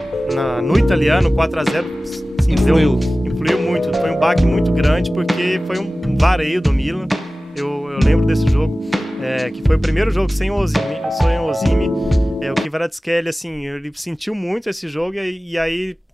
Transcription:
Already playing: tine electric piano G3 C4 D5
0.13 tine electric piano A4 C5
0.29 tine electric piano F4 A4, shaker
0.57 tine electric piano D4 F4
0.70 tine electric piano G3 C4
0.75 upright bass C2, tine electric piano D4 D#4, kick, closed hi-hat
0.80 tine electric piano A#4
1.21 kick, shaker
1.66 finger snap, snare, closed hi-hat
2.12 shaker
2.39 upright bass A#1, kick
2.52 tine electric piano F#3 B3
2.56 upright bass B1, tine electric piano D#4 F4, closed hi-hat
2.61 tine electric piano G#4
2.68 tine electric piano A4
3.01 closed hi-hat, shaker
3.30 upright bass B1
3.47 tine electric piano G#4 B4, finger snap, snare, closed hi-hat
3.75 tine electric piano B4 D#5
3.93 tine electric piano C#5 F5, snare, shaker
4.21 tine electric piano B4 D#5
4.36 upright bass A#1, tine electric piano F3 C4, kick, closed hi-hat
4.40 tine electric piano D4 E4
4.45 tine electric piano G4
4.52 tine electric piano A4
4.84 kick, shaker
5.29 finger snap, snare, closed hi-hat
5.75 shaker
6.03 upright bass C2
6.20 kick, closed hi-hat
6.65 upright bass D2, kick, closed hi-hat, shaker
7.10 finger snap, snare, closed hi-hat
7.57 shaker
7.97 tine electric piano G3 A3
8.01 upright bass A1, tine electric piano C4 E4, kick, closed hi-hat
8.07 tine electric piano C#4 A4
8.47 kick, shaker
8.92 finger snap, snare, closed hi-hat
9.38 shaker
9.66 upright bass G1, kick
9.84 closed hi-hat
10.29 closed hi-hat, shaker
10.57 upright bass A1
10.74 tine electric piano C#5 E5, finger snap, snare, closed hi-hat
11.04 tine electric piano E5 G5
11.20 tine electric piano A5, kick, snare, shaker
11.48 tine electric piano C#5 E5
11.62 tine electric piano G3 C4
11.66 upright bass D2, tine electric piano E4 F4, kick, closed hi-hat
11.71 tine electric piano A4
12.11 kick, shaker
12.56 finger snap, snare, closed hi-hat

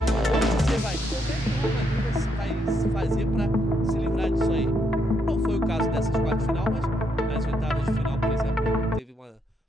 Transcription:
Already playing: analog synth pad C3 A3 C4
0.07 wobble bass A1, synth arpeggio sound A3, closed hi-hat, ride, ride bell
0.16 snare
0.25 synth arpeggio sound A4, closed hi-hat, ride, ride bell, cabasa
0.33 synth stab A3 E4 A4, snare
0.42 wobble bass A1, synth arpeggio sound A3, snare, closed hi-hat, ride, ride bell
0.51 high tom, cabasa
0.59 synth arpeggio sound A3, kick, snare, open hi-hat, mid tom, ride, ride bell, cabasa
0.68 snare, cabasa
0.77 detuned saw bass A1, analog synth pad C3 A3 E4, synth arpeggio sound A3, downlifter
0.94 synth arpeggio sound E4
1.12 synth arpeggio sound E4
1.29 synth arpeggio sound E4
1.46 synth arpeggio sound A3
1.64 synth stab A3 E4 A4, synth arpeggio sound A4
1.81 synth arpeggio sound A3
1.98 synth arpeggio sound A3
2.16 synth arpeggio sound E4
2.33 synth arpeggio sound A3
2.50 synth arpeggio sound E4
2.68 synth stab A3 E4 A4, synth arpeggio sound E4
2.85 synth arpeggio sound A3
3.02 synth arpeggio sound A4
3.11 synth stab A3 E4 A4
3.20 synth arpeggio sound A3
3.37 synth arpeggio sound A3
3.54 synth arpeggio sound A3
3.72 synth arpeggio sound E4
3.89 synth arpeggio sound E4
4.06 synth arpeggio sound E4
4.24 synth arpeggio sound A3
4.41 synth stab A3 E4 A4, synth arpeggio sound A4
4.58 synth arpeggio sound A3
4.76 synth arpeggio sound A3
4.93 synth arpeggio sound E4
5.10 synth arpeggio sound A3
5.28 synth arpeggio sound E4
5.45 synth arpeggio sound E4
5.62 synth arpeggio sound A3
5.80 synth stab A3 E4 A4, synth arpeggio sound A4
5.97 synth arpeggio sound A3
6.14 synth arpeggio sound A3, synth stab A3 E4 A4
6.32 detuned saw bass A1, synth arpeggio sound A3
6.49 synth arpeggio sound E4
6.66 synth arpeggio sound A3
6.84 synth arpeggio sound E4
7.01 synth arpeggio sound A3
7.18 synth stab A3 E4 A4, synth arpeggio sound A4
7.36 synth arpeggio sound A3
7.53 synth arpeggio sound A3
7.70 synth arpeggio sound E4
7.88 synth arpeggio sound A3
8.05 synth arpeggio sound E4
8.22 synth stab A3 E4 A4, synth arpeggio sound E4
8.40 synth arpeggio sound A3
8.57 synth arpeggio sound A4
8.66 synth stab A3 E4 A4
8.74 synth arpeggio sound A3
8.92 synth arpeggio sound A3

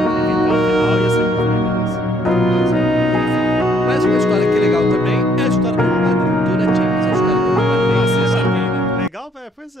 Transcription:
Already playing: grand piano D#2 D#3 F#3 A#3 D#4 F#4 A#4, ambient pad A#2 F#3 D#4
0.04 grand piano F#3 A#3 D#4 F#4, alto saxophone F#4
0.49 grand piano F#3 A#3 D#4 F#4, ambient pad C#4, alto saxophone A#4
1.37 grand piano F#3 A#3 D#4 F#4
2.25 grand piano B1 B2 F#3 B3 D#4, ambient pad B2 D#4, alto saxophone F4
2.73 alto saxophone D#4
3.13 grand piano F#3 B3 D#4 G#4
3.58 grand piano F#3 B3 D#4 F#4
3.62 alto saxophone F#4
4.02 grand piano F#3 B3 D#4 F#4
4.07 alto saxophone G#4
4.90 grand piano F#3 B3 D#4 F#4
5.78 grand piano F#1 F#2 F#3 A#3 C#4 A#4, ambient pad A#2 C#4
5.83 alto saxophone F4
6.27 alto saxophone D#4
6.67 grand piano F#3 A#3 C#4 F#4
7.11 grand piano F#3 A#3 C#4 G#4
7.15 alto saxophone F#4
7.55 grand piano F#3 A#3 C#4 G#4, alto saxophone A#4
8.43 grand piano F#3 A#3 C#4 F#4

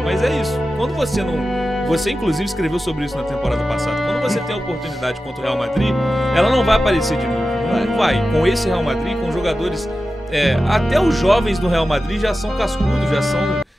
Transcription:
Already playing: upright bass D2, hollow-body jazz guitar D3 F#4 B4, string section F#4 E5 A5 B5
0.02 tenor saxophone A3
1.13 upright bass G1, hollow-body jazz guitar G3 B3 F#4 A4, string section A4 F#5
1.19 tenor saxophone B3
3.12 tenor saxophone C#4
3.45 upright bass B1
3.50 tenor saxophone D4
5.43 tenor saxophone C#4
5.76 upright bass C2, hollow-body jazz guitar G#3 A#3, tenor saxophone B3, string section E5 A#5
5.81 tenor saxophone C4, hollow-body jazz guitar E4
6.99 tenor saxophone A#3
7.72 hollow-body jazz guitar G#3 A#3 E4
8.10 upright bass G#1, string section G#5
9.34 tenor saxophone G#3
10.43 upright bass F1, hollow-body jazz guitar F3, string section G5 D#6
10.47 hollow-body jazz guitar G#3
10.54 tenor saxophone A#3, hollow-body jazz guitar G4
12.48 tenor saxophone C4
12.80 upright bass C2, hollow-body jazz guitar G#3 G4
12.86 tenor saxophone D4

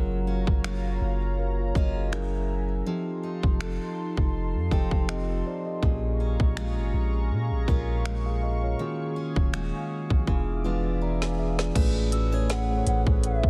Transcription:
Already playing: 808-style bass F#1, tine electric piano F#3 C#4 F4 G#4 A#4 F#5, steel-string acoustic guitar F#3 C#4 F#4, analog synth pad F#3 C#5 F5 A#5
0.27 steel-string acoustic guitar C#4
0.47 808-style bass F#1, kick
0.64 steel-string acoustic guitar A#3 C#4 F4, finger snap
1.01 808-style bass F#1
1.39 tine electric piano C#4 A#4
1.59 tine electric piano F4 C#5
1.75 808-style bass F#1, steel-string acoustic guitar A#3 C#4 F4, tine electric piano F#4 D#5, kick
1.96 tine electric piano G#4 F5
2.12 tine electric piano F#3 C#4 E4 G#4 A#4, steel-string acoustic guitar F#3, analog synth pad E5 G#5, finger snap
2.86 tine electric piano F3 C4 D#4 G4 A4, steel-string acoustic guitar F3, analog synth pad D#4 F4 A5 C6
3.23 steel-string acoustic guitar D#4
3.43 808-style bass F1, kick
3.60 steel-string acoustic guitar C4 D#4 A4, finger snap
4.17 808-style bass F1, kick
4.54 808-style bass F2
4.71 808-style bass F1, tine electric piano F3 C4 D#4 G4 A4 G5, steel-string acoustic guitar C4 D#4 A4, kick
4.91 808-style bass F1, kick
5.09 steel-string acoustic guitar C4, tine electric piano G4 D#5, finger snap
5.29 tine electric piano C4 A4
5.46 tine electric piano D#4 C5 D5
5.66 tine electric piano G4 D#5
5.83 808-style bass A#1, tine electric piano A#2 A#3 C#4 F4 G#4, steel-string acoustic guitar A#2, analog synth pad G#4 F5 A#5 C#6, kick
6.20 steel-string acoustic guitar C#4
6.40 808-style bass A#1, kick
6.57 steel-string acoustic guitar G#3 C#4 F4, finger snap
6.77 808-style bass G#1
6.94 808-style bass A#1
7.31 808-style bass A#2
7.51 808-style bass A#1
7.68 808-style bass A#1, tine electric piano A#2 A#3 C#4 F4 A#4, steel-string acoustic guitar G#3 C#4 F4, kick
8.05 steel-string acoustic guitar G#3, finger snap
8.26 tine electric piano G#4 F5
8.43 tine electric piano D#5
8.63 tine electric piano F4 C#5
8.78 steel-string acoustic guitar D#3, tine electric piano D#3 A#3 C#4 F4 F#4 G#4, analog synth pad G#4 G#5
9.16 steel-string acoustic guitar C#4
9.36 808-style bass D#1, kick
9.53 steel-string acoustic guitar G#3 C#4 F#4, finger snap
10.10 808-style bass A#1, kick
10.27 808-style bass E1, tine electric piano E3 B3 D4 F4 G#4, steel-string acoustic guitar E3, analog synth pad G#4 E5 D6, kick
10.64 tine electric piano E3 B3 D4 F4 B4, steel-string acoustic guitar G#3 D4 F4
11.01 steel-string acoustic guitar G#3, tine electric piano D5 A#5
11.22 tine electric piano G#5, snare
11.39 tine electric piano G#4 E5
11.59 tine electric piano F4 D5, snare
11.75 808-style bass A1, tine electric piano A2 A3 C#4 G#4 B4, steel-string acoustic guitar A3, analog synth pad A3 C#4 G#4 B4, kick, closed hi-hat, crash
12.12 steel-string acoustic guitar F#4, celesta E6, closed hi-hat
12.32 tine electric piano A2 A3 C#4 G#4 C#5, steel-string acoustic guitar G#4
12.50 steel-string acoustic guitar G#4, soft synth lead F#5, snare, closed hi-hat
12.69 tine electric piano A2 A3 C#4 G#4 C5
12.77 tine electric piano C#5
12.86 808-style bass A1, steel-string acoustic guitar C#4, soft synth lead F#5, closed hi-hat
13.07 808-style bass A1, kick
13.24 soft synth lead E5, closed hi-hat
13.44 808-style bass A1, kick

